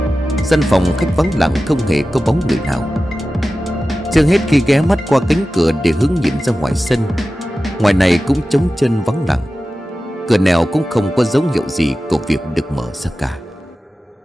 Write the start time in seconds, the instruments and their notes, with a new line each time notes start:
Already playing: detuned saw bass C2, ambient pad A#3 D#4 C5 D5
0.06 kick
0.30 closed hi-hat
0.38 kick, closed hi-hat, cabasa, claves
0.53 closed hi-hat, claves
0.62 snare
0.85 closed hi-hat, cabasa
1.01 claves
1.08 detuned saw bass D1, ambient pad A3, synth texture F5, kick, impact
1.24 claves
1.32 closed hi-hat
1.47 kick
1.55 snare
1.65 ambient pad F4
1.79 closed hi-hat
2.18 closed hi-hat
2.26 kick, closed hi-hat
2.41 closed hi-hat
2.49 snare
2.65 claves
2.73 closed hi-hat
2.96 kick
3.11 claves
3.19 closed hi-hat
3.35 kick
3.43 snare
3.66 closed hi-hat
3.82 kick
3.90 snare
4.05 closed hi-hat
4.13 kick, closed hi-hat, claves
4.28 closed hi-hat, claves
4.36 snare
4.52 kick
4.60 closed hi-hat
4.83 ambient pad A#3, kick
4.98 claves
5.07 ambient pad G4, closed hi-hat
5.22 kick
5.30 snare
5.50 ambient pad A4
5.54 closed hi-hat
5.93 closed hi-hat
5.99 ambient pad F5, kick, closed hi-hat
6.16 closed hi-hat
6.24 snare
6.40 claves
6.48 closed hi-hat
6.71 kick
6.86 closed hi-hat, claves
6.94 closed hi-hat
7.10 kick
7.18 snare
7.41 closed hi-hat
7.57 kick
7.65 snare
7.80 closed hi-hat
7.88 kick, closed hi-hat, claves
8.03 closed hi-hat, claves
8.11 snare
8.27 kick
8.35 closed hi-hat
8.58 ambient pad C4, kick
8.68 ambient pad F4
8.75 ambient pad A4
8.81 ambient pad D5
9.28 kick